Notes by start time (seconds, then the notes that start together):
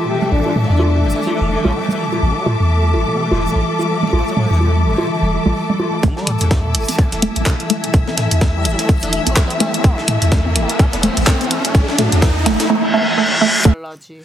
Already playing: E3 G3 A3 A4 E5 D6
0.08 G4
0.22 G4, low conga
0.32 A1 D4
0.46 D4, high conga
0.56 A2, low conga
0.69 E2 D4
0.79 high conga
1.03 G1
1.27 high conga
1.41 E1
1.65 A1, high conga, low conga
1.89 low conga
2.12 high conga
2.22 A1
2.46 A2, high conga, low conga
2.60 E2
2.94 G1, high conga
3.31 E1, high conga
3.55 A1
3.79 high conga
4.03 low conga
4.13 A1, high conga
4.37 A2, low conga
4.50 E2
4.60 high conga
4.84 G1
4.98 high conga
5.22 E1
5.46 A1, high conga, low conga
5.70 low conga
5.80 high conga
6.03 A1 E3 A3 E4, kick, closed hi-hat, riser
6.17 snare
6.27 A2 E6, closed hi-hat
6.39 E2 E5, closed hi-hat
6.51 A3, kick, snare, closed hi-hat
6.75 G1, closed hi-hat
6.88 C4, closed hi-hat
6.99 kick, closed hi-hat
7.12 E1, snare, closed hi-hat
7.22 A3, closed hi-hat
7.36 A1, closed hi-hat
7.46 kick, snare, clap, closed hi-hat
7.60 closed hi-hat
7.70 A3, closed hi-hat
7.84 closed hi-hat
7.94 A1, kick, closed hi-hat
8.08 C4, snare
8.18 A2, snare, closed hi-hat
8.31 E2, closed hi-hat
8.41 A3, kick, snare, closed hi-hat
8.65 G1, closed hi-hat
8.79 snare, closed hi-hat
8.89 A3, kick, closed hi-hat
9.03 E1, closed hi-hat
9.13 closed hi-hat
9.27 A1 C4, closed hi-hat
9.37 kick, snare, clap, closed hi-hat
9.50 closed hi-hat
9.60 A3, closed hi-hat
9.74 closed hi-hat
9.84 A1, kick, closed hi-hat
9.98 snare
10.08 A2 A3, closed hi-hat
10.22 E2, closed hi-hat
10.32 kick, snare, closed hi-hat
10.46 C4
10.56 G1, closed hi-hat
10.69 closed hi-hat
10.79 kick, closed hi-hat
10.93 E1, snare, closed hi-hat
11.03 A3, closed hi-hat
11.17 A1, closed hi-hat
11.27 kick, snare, clap, closed hi-hat
11.41 C4, closed hi-hat
11.51 closed hi-hat
11.65 closed hi-hat
11.75 A1, kick, closed hi-hat
11.88 snare
11.98 A2 A3, snare, closed hi-hat
12.12 E2, closed hi-hat
12.22 kick, snare, closed hi-hat
12.46 G1 A3, snare, closed hi-hat
12.60 snare, closed hi-hat
12.70 A3, reverse cymbal
12.94 A3
13.18 A3
13.41 A3
13.65 A1 A3, kick, closed hi-hat